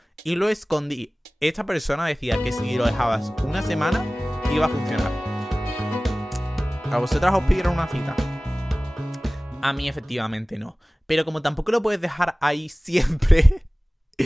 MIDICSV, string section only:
0, 0, Header, 1, 2, 480
1, 0, Start_track
1, 0, Key_signature, 5, "minor"
1, 0, Tempo, 532387
1, 163, Time_signature, 4, 2, 24, 8
1, 11048, End_track
2, 0, Start_track
2, 0, Title_t, "String section"
2, 0, Program_c, 0, 48
2, 2087, Note_on_c, 0, 71, 109
2, 2088, Note_on_c, 0, 59, 92
2, 2279, Note_off_c, 0, 71, 0
2, 2280, Note_off_c, 0, 59, 0
2, 2451, Note_on_c, 0, 73, 78
2, 2456, Note_on_c, 0, 61, 69
2, 2785, Note_off_c, 0, 73, 0
2, 2788, Note_off_c, 0, 61, 0
2, 3175, Note_on_c, 0, 63, 76
2, 3175, Note_on_c, 0, 75, 84
2, 3266, Note_off_c, 0, 63, 0
2, 3266, Note_off_c, 0, 75, 0
2, 3415, Note_on_c, 0, 71, 91
2, 3416, Note_on_c, 0, 59, 86
2, 3748, Note_off_c, 0, 71, 0
2, 3749, Note_off_c, 0, 59, 0
2, 4004, Note_on_c, 0, 71, 114
2, 4006, Note_on_c, 0, 59, 110
2, 4199, Note_off_c, 0, 71, 0
2, 4201, Note_off_c, 0, 59, 0
2, 4370, Note_on_c, 0, 73, 85
2, 4372, Note_on_c, 0, 61, 80
2, 4707, Note_off_c, 0, 61, 0
2, 4707, Note_off_c, 0, 73, 0
2, 5096, Note_on_c, 0, 63, 87
2, 5096, Note_on_c, 0, 75, 94
2, 5188, Note_off_c, 0, 63, 0
2, 5188, Note_off_c, 0, 75, 0
2, 5335, Note_on_c, 0, 71, 91
2, 5336, Note_on_c, 0, 59, 82
2, 5428, Note_off_c, 0, 59, 0
2, 5428, Note_off_c, 0, 71, 0
2, 11048, End_track
0, 0, End_of_file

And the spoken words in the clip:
y lo escondí. Esta persona decía que si lo dejabas una semana iba a funcionar. ¿A vosotras os pidieron una cita? A mí efectivamente no. Pero como tampoco lo puedes dejar ahí siempre,